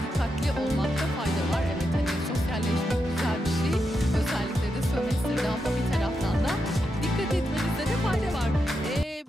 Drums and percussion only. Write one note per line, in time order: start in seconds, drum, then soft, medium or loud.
0.15 kick loud
0.15 closed hi-hat medium
0.15 tambourine medium
0.42 kick medium
0.42 closed hi-hat loud
0.42 tambourine medium
0.70 closed hi-hat medium
0.70 tambourine medium
0.98 clap loud
0.98 closed hi-hat medium
0.98 tambourine medium
1.25 open hi-hat medium
1.25 tambourine medium
1.53 kick loud
1.53 closed hi-hat medium
1.53 tambourine soft
1.80 closed hi-hat medium
1.80 tambourine soft
1.94 kick loud
2.08 clap loud
2.08 closed hi-hat loud
2.08 tambourine medium
2.35 kick loud
2.35 closed hi-hat medium
2.35 tambourine medium
2.63 closed hi-hat loud
2.63 tambourine medium
2.90 kick loud
2.90 closed hi-hat medium
2.90 tambourine medium
3.18 clap loud
3.18 closed hi-hat medium
3.18 tambourine medium
3.45 open hi-hat medium
3.45 tambourine medium
3.73 kick loud
3.73 closed hi-hat medium
4.00 closed hi-hat medium
4.00 tambourine soft
4.14 kick loud
4.28 clap loud
4.28 closed hi-hat medium
4.28 tambourine medium
4.55 kick loud
4.55 closed hi-hat medium
4.55 tambourine medium
4.83 kick medium
4.83 closed hi-hat loud
4.83 tambourine medium
5.11 kick medium
5.11 closed hi-hat medium
5.11 tambourine medium
5.38 clap loud
5.38 closed hi-hat medium
5.38 tambourine medium
5.65 open hi-hat medium
5.65 tambourine soft
5.93 kick loud
5.93 closed hi-hat medium
5.93 tambourine soft
6.21 closed hi-hat medium
6.21 tambourine soft
6.34 kick loud
6.48 clap loud
6.48 closed hi-hat loud
6.48 tambourine medium
6.75 kick loud
6.75 closed hi-hat medium
6.75 tambourine medium
7.03 closed hi-hat loud
7.03 tambourine medium
7.31 kick loud
7.31 closed hi-hat medium
7.31 tambourine medium
7.58 clap loud
7.58 closed hi-hat medium
7.58 tambourine medium
7.86 open hi-hat medium
7.86 tambourine medium
8.13 kick loud
8.13 closed hi-hat medium
8.41 closed hi-hat medium
8.41 tambourine soft
8.54 kick loud
8.68 clap loud
8.68 closed hi-hat medium
8.68 tambourine medium
8.96 kick medium
8.96 closed hi-hat medium
8.96 tambourine medium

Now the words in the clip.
dikkatli olmakta fayda var. Evet hani sosyalleşmek güzel bir şey. Özellikle de sömestrde ama bir taraftan da dikkat etmenizde de fayda var. E,